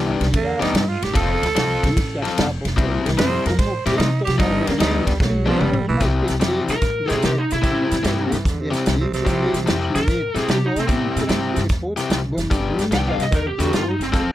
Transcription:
Already playing: upright bass C2, overdriven electric guitar G3 B3 D4 G4
0.20 upright bass C2, snare, ride
0.34 upright bass E2, tenor saxophone A#3, kick, ride
0.60 upright bass E2, overdriven electric guitar G3 B3 D4 G4, tenor saxophone D#4, snare, ride
0.74 upright bass G2, snare, ride
0.89 tenor saxophone F4
1.02 upright bass G1, tenor saxophone G4, snare, ride
1.14 upright bass F1, overdriven electric guitar F3 C4 F4 A4, tenor saxophone A4, kick, snare, ride
1.42 upright bass D2, snare, ride
1.55 upright bass C2, overdriven electric guitar F3 C4 F4 A4, snare, ride
1.83 upright bass C2, kick, snare, ride
1.97 upright bass A1, kick, snare, ride
2.23 overdriven electric guitar F3 C4 F4 A4, snare, ride
2.38 upright bass F1, snare, ride
2.65 upright bass F1, snare, ride
2.77 upright bass C2, overdriven electric guitar C3 G3 C4 E4, kick, ride
3.06 upright bass C2, snare, ride
3.17 upright bass F2, overdriven electric guitar C3 G3 C4 E4, tenor saxophone C5, snare, ride
3.46 upright bass F2, tenor saxophone A#4, snare, ride
3.59 upright bass A2, tenor saxophone C5, kick, snare, ride
3.86 upright bass A2, overdriven electric guitar C3 G3 C4 E4, tenor saxophone G4, snare, ride
3.97 upright bass C3, tenor saxophone D#4, snare, ride
4.24 upright bass C3, tenor saxophone G4, ride
4.28 snare
4.38 upright bass G1, overdriven electric guitar G2 G3 B3 D4, tenor saxophone D#4, kick, snare, ride
4.67 upright bass F2, tenor saxophone A#3, snare, ride
4.78 upright bass D2, overdriven electric guitar G2 G3 B3 D4, tenor saxophone D#4, snare, ride
5.07 upright bass D2, tenor saxophone G3, kick, snare, ride
5.20 upright bass B1, tenor saxophone F#3, kick, snare
5.46 overdriven electric guitar G2 G3 B3 D4, tenor saxophone F3, high tom
5.61 upright bass G1, tenor saxophone G3, mid tom
5.73 mid tom
5.88 upright bass B1, tenor saxophone E3
6.00 upright bass C2, overdriven electric guitar C3 C4 E4 G4, kick, snare, closed hi-hat
6.28 upright bass C2, snare, closed hi-hat
6.40 upright bass F2, overdriven electric guitar C3 C4 E4 G4, snare, closed hi-hat
6.68 upright bass F2, lead electric guitar A#4, snare, closed hi-hat
6.81 upright bass A2, kick, snare, closed hi-hat
7.08 upright bass A2, overdriven electric guitar C3 C4 E4 G4, lead electric guitar G#4, snare, closed hi-hat
7.22 upright bass C3, lead electric guitar G4, snare, closed hi-hat
7.38 lead electric guitar D#4
7.51 upright bass C3, lead electric guitar E4, snare, closed hi-hat
7.62 upright bass A2, overdriven electric guitar C3 C4 E4 G4, kick, snare, closed hi-hat
7.91 upright bass A2, snare, closed hi-hat
8.03 upright bass G2, overdriven electric guitar C3 C4 E4 G4, snare, closed hi-hat
8.32 upright bass G2, tenor saxophone E3, snare, closed hi-hat
8.45 upright bass E2, tenor saxophone D3, kick, snare, closed hi-hat
8.60 tenor saxophone C3
8.71 overdriven electric guitar C3 C4 E4 G4, snare, closed hi-hat
8.86 upright bass C2, snare, closed hi-hat
9.00 tenor saxophone C3
9.12 upright bass C2, tenor saxophone C3, snare, closed hi-hat
9.25 upright bass C2, overdriven electric guitar C3 C4 E4 G4, kick, snare, closed hi-hat
9.54 upright bass C2, snare, closed hi-hat
9.66 upright bass F2, overdriven electric guitar C3 C4 E4 G4, snare, closed hi-hat
9.95 upright bass F2, lead electric guitar A#4, snare, closed hi-hat
10.08 upright bass A2, kick, snare, closed hi-hat
10.35 upright bass A2, overdriven electric guitar C3 C4 E4 G4, snare, closed hi-hat
10.48 upright bass C3, lead electric guitar G4, snare, closed hi-hat
10.66 lead electric guitar D#4
10.76 upright bass C3, lead electric guitar C4, snare, closed hi-hat
10.88 upright bass A2, overdriven electric guitar C3 C4 E4 G4, kick, snare, closed hi-hat
11.16 upright bass A2, snare, closed hi-hat
11.29 upright bass G2, overdriven electric guitar C3 C4 E4 G4, snare, closed hi-hat
11.56 upright bass G2, snare, closed hi-hat
11.69 upright bass E2, kick, snare, closed hi-hat
11.97 overdriven electric guitar C3 C4 E4 G4, snare, closed hi-hat
12.10 upright bass C2, snare, closed hi-hat
12.37 upright bass F#1, snare, closed hi-hat
12.51 upright bass G1, overdriven electric guitar G3 B3 D4 G4, kick, snare, closed hi-hat
12.78 upright bass G1, snare, closed hi-hat
12.91 upright bass C2, overdriven electric guitar G3 B3 D4 G4, lead electric guitar G5, snare, closed hi-hat
13.09 lead electric guitar F5
13.18 upright bass C2, snare, closed hi-hat
13.22 lead electric guitar D#5
13.32 upright bass E2, lead electric guitar A#4, kick, snare, closed hi-hat
13.47 lead electric guitar G4
13.59 upright bass E2, overdriven electric guitar G3 B3 D4 G4, lead electric guitar F#4, snare, closed hi-hat
13.73 upright bass G2, lead electric guitar F4, snare, closed hi-hat
13.88 lead electric guitar D#4
13.99 upright bass G1, lead electric guitar C4, snare, closed hi-hat
14.13 upright bass F1, overdriven electric guitar F3 C4 F4 A4, lead electric guitar C4, kick, snare, closed hi-hat

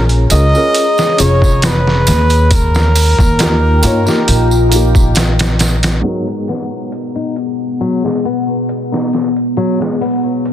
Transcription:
Already playing: upright bass A#1, felt piano C#4 F4 G#4 A#4, ambient pad G#4 C#5 A#5
0.09 closed hi-hat
0.30 upright bass C#2, felt piano C#4 F4 G#4 A#4, muted trumpet D#5, closed hi-hat, tambourine
0.54 felt piano C#4 F4 G#4 A#4, tambourine
0.74 closed hi-hat, tambourine
0.98 snare, tambourine
1.16 upright bass F1, felt piano C#4 F4, closed hi-hat, tambourine
1.20 felt piano G#4 C#5, muted trumpet C#5
1.42 kick, tambourine
1.62 muted trumpet B4, snare, closed hi-hat, tambourine
1.87 snare
2.07 upright bass D#2, snare, closed hi-hat, tambourine
2.30 closed hi-hat, tambourine
2.51 ambient pad F4 D#5 G5, muted trumpet A#4, kick, closed hi-hat, tambourine
2.75 snare, tambourine
2.95 open hi-hat, tambourine
3.19 upright bass D#2, kick, tambourine
3.38 felt piano A#3 D#4 F4 G4, snare, closed hi-hat, tambourine
3.82 upright bass G2, felt piano A#3 D#4 F4 C#5, closed hi-hat, tambourine
4.05 felt piano A#3 D#4 F4 G4, snare, tambourine
4.28 upright bass A#1, closed hi-hat, tambourine
4.51 tambourine
4.69 felt piano A#3 D#4, closed hi-hat, tambourine
4.73 felt piano F4 G4
4.95 kick, tambourine
5.15 snare, closed hi-hat, tambourine
5.39 snare, closed hi-hat, tambourine
5.59 snare, closed hi-hat, tambourine
5.83 snare, closed hi-hat, tambourine
6.01 felt piano G#2 B3 D#4, nylon-string guitar F#3, ambient pad B3 G#4 F#5, closed hi-hat
6.06 felt piano F#4 A#4
6.27 nylon-string guitar G#3, closed hi-hat
6.48 nylon-string guitar B3, snare, closed hi-hat
6.92 closed hi-hat
7.16 nylon-string guitar D#4, closed hi-hat
7.36 closed hi-hat
7.81 nylon-string guitar F#3, closed hi-hat
8.04 nylon-string guitar G#3, snare
8.25 nylon-string guitar B3, closed hi-hat
8.69 closed hi-hat
8.92 nylon-string guitar D#4, snare
9.13 snare, closed hi-hat
9.36 closed hi-hat
9.57 nylon-string guitar F#3, ambient pad F5, closed hi-hat
9.80 nylon-string guitar G#3, snare
10.01 nylon-string guitar B3, open hi-hat
10.45 closed hi-hat

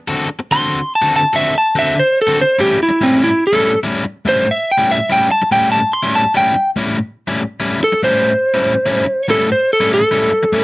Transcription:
0.08 overdriven electric guitar D3 C4 F#4 A4
0.28 muted overdriven electric guitar stroke
0.39 muted overdriven electric guitar stroke
0.51 overdriven electric guitar D3 C4 F#4 A4, lead electric guitar C6
0.95 lead electric guitar A5
1.02 overdriven electric guitar D3 C4 F#4 A4
1.16 lead electric guitar A5
1.33 overdriven electric guitar D3 C4 F#4 A4, lead electric guitar E5
1.54 lead electric guitar A5, muted overdriven electric guitar stroke
1.75 overdriven electric guitar D3 C4 F#4 A4, lead electric guitar E5
1.95 muted overdriven electric guitar stroke
1.99 lead electric guitar C5
2.22 lead electric guitar A4
2.27 overdriven electric guitar D3 C4 F#4 A4
2.41 lead electric guitar C5
2.59 overdriven electric guitar A2 G3 C#4 E4, lead electric guitar G4
2.78 muted overdriven electric guitar stroke
2.83 lead electric guitar E4
2.89 muted overdriven electric guitar stroke
3.01 overdriven electric guitar A2 G3 C#4 E4, lead electric guitar C4
3.24 lead electric guitar E4
3.47 lead electric guitar A4
3.53 overdriven electric guitar A2 G3 C#4 E4
3.83 overdriven electric guitar A2 G3 C#4 E4
4.05 muted overdriven electric guitar stroke
4.25 overdriven electric guitar A2 G3 C#4 E4, lead electric guitar C5
4.46 muted overdriven electric guitar stroke
4.51 lead electric guitar E5
4.72 lead electric guitar G5
4.78 overdriven electric guitar A2 G3 C#4 E4
4.91 lead electric guitar E5
5.10 overdriven electric guitar A2 G3 C#4 E4, lead electric guitar G5
5.30 lead electric guitar A5, muted overdriven electric guitar stroke
5.42 muted overdriven electric guitar stroke
5.51 overdriven electric guitar A2 G3 C#4 E4, lead electric guitar G5
5.72 lead electric guitar A5
5.93 lead electric guitar C6
6.03 overdriven electric guitar A2 G3 C#4 E4
6.15 lead electric guitar A5
6.35 overdriven electric guitar A2 G3 C#4 E4, lead electric guitar G5
6.54 muted overdriven electric guitar stroke
6.76 overdriven electric guitar A2 G3 C#4 E4
6.98 muted overdriven electric guitar stroke
7.28 overdriven electric guitar A2 G3 C#4 E4
7.60 overdriven electric guitar A2 G3 C#4 E4
7.80 lead electric guitar A4, muted overdriven electric guitar stroke
7.92 muted overdriven electric guitar stroke
8.03 overdriven electric guitar A2 G3 C#4 E4, lead electric guitar C5
8.54 overdriven electric guitar A2 G3 C#4 E4
8.86 overdriven electric guitar A2 G3 C#4 E4
9.05 muted overdriven electric guitar stroke
9.28 overdriven electric guitar A2 G3 C#4 E4, lead electric guitar A4
9.49 lead electric guitar C5, muted overdriven electric guitar stroke
9.73 lead electric guitar A4
9.80 overdriven electric guitar A2 G3 C#4 E4
9.94 lead electric guitar A4
10.11 overdriven electric guitar A2 G3 C#4 E4
10.31 muted overdriven electric guitar stroke
10.43 muted overdriven electric guitar stroke
10.53 overdriven electric guitar A2 G3 C#4 E4

